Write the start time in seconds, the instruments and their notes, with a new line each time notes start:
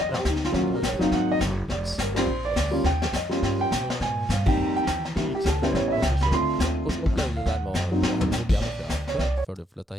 Already playing: upright bass F2
0.09 grand piano C5
0.14 snare
0.19 grand piano G4
0.25 upright bass D2, kick, snare, hi-hat pedal
0.29 grand piano D#4
0.36 snare
0.44 grand piano F4, snare
0.52 upright bass D#2, grand piano F#3 A#3 C#4 F4, brush sweep, kick, snare
0.58 grand piano F#4
0.70 muted upright bass stroke
0.74 grand piano A#4
0.82 upright bass A#1, kick, snare, hi-hat pedal
0.88 upright bass F#1, grand piano C#5
0.99 upright bass D#1, grand piano F#3 A#3 C4 D#4, snare
1.03 grand piano F5
1.11 upright bass G#1, grand piano F#5, brush sweep, kick, snare
1.32 grand piano D#5
1.39 upright bass F#1, kick, snare, hi-hat pedal
1.68 upright bass F1, grand piano D5, brush sweep, kick, snare
1.98 upright bass G1, grand piano A#4, kick, snare, hi-hat pedal
2.14 grand piano G3 C4 D4 F4 C5, snare, ride
2.26 upright bass A#1, brush sweep
2.45 grand piano D5
2.55 upright bass D2, kick, snare, hi-hat pedal
2.71 grand piano G3 A#3 C#4 F4
2.84 upright bass D#2, grand piano G5, brush sweep, kick, snare
3.02 snare
3.13 upright bass F2, grand piano D#5, kick, snare, hi-hat pedal
3.29 grand piano G3 A#3 C#4 F4 F5, snare
3.42 upright bass G2, brush sweep, kick, snare
3.61 grand piano G5
3.71 upright bass A#2, kick, snare, hi-hat pedal
3.88 muted upright bass stroke, snare
4.00 upright bass G#2, grand piano G#5, brush sweep, kick, snare
4.29 upright bass G2, grand piano F5, kick, snare, hi-hat pedal
4.46 grand piano G3 A#3 C4 D#4 G5, kick, crash
4.57 upright bass F2, brush sweep
4.76 grand piano G5
4.86 upright bass D#2, kick, snare, hi-hat pedal
5.05 snare
5.16 upright bass E2, grand piano G3 A#3 D4 E4, brush sweep, kick, snare
5.32 grand piano G4, muted upright bass stroke
5.44 upright bass D2, kick, snare, hi-hat pedal
5.49 grand piano A4
5.62 grand piano G3 B3 C#4 E4 C5, snare
5.74 upright bass A1, grand piano C#5, brush sweep, kick, snare
5.88 grand piano D#5 E5
6.02 upright bass C#2, grand piano G5, kick, snare, hi-hat pedal
6.21 grand piano B5, snare
6.31 upright bass D2, grand piano A3 C4 D4 F4 C6, brush sweep, kick, snare
6.59 upright bass D#2, kick, snare, hi-hat pedal
6.89 upright bass F2, brush sweep, kick, snare
7.06 kick
7.17 upright bass D2, kick, snare, hi-hat pedal
7.36 grand piano F5
7.46 upright bass D#2, grand piano F#5, brush sweep, kick, snare
7.74 upright bass F#2, snare, hi-hat pedal
7.91 grand piano F#3 A#3 C4 D#4
8.02 upright bass G#2, snare
8.21 floor tom
8.31 upright bass A#2, snare, hi-hat pedal
8.49 kick, crash
8.57 upright bass A#1, grand piano C#5 D5, brush sweep, kick, snare
8.89 upright bass D2, kick, snare, hi-hat pedal
9.07 grand piano C#5, snare
9.18 upright bass C2, grand piano D5, brush sweep, kick, snare
9.38 grand piano C#5